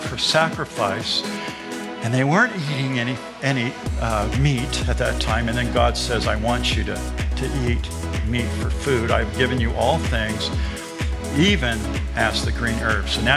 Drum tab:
CC |----------------|----------------|x---------------|----------------|
RD |----------------|----------------|----------------|----------------|
HH |x-oxx-oxx-oxxxox|----------------|xxoxxxoxxxoxxxox|xxoxxxoxxxoxxxox|
SH |----------------|----------------|x-xxx-xxx-xxx-xx|x-xxx-xxx-xxx-xx|
CP |----------------|----------------|----x-------x---|----x-x-----x---|
SD |o-o-o-o-o-o-o-o-|----------------|----------------|----------------|
BD |o---o---o---o---|----------------|o---o---o---o---|o---o---o---o---|

CC |----------------|----------------|----------------|
RD |----------------|----------------|x---x---x---x---|
HH |xxoxxxoxxxoxxxox|xxoxxxoxxxoxxxox|xxoxxxoxxxoxxxox|
SH |x-xxx-xxx-xxx-xx|x-xxx-xxx-xxx-xx|x-xxx-xxx-xxx-xx|
CP |----x-------x---|----x-x-----x---|----x-------x---|
SD |----------------|----------------|----------------|
BD |o---o---o---o---|o---o---o---o---|o---o---o---o---|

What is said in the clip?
for sacrifice, and they weren't eating any, any uh, meat at that time. And then God says, I want you to to eat meat for food. I've given you all things, even as the green herbs. So now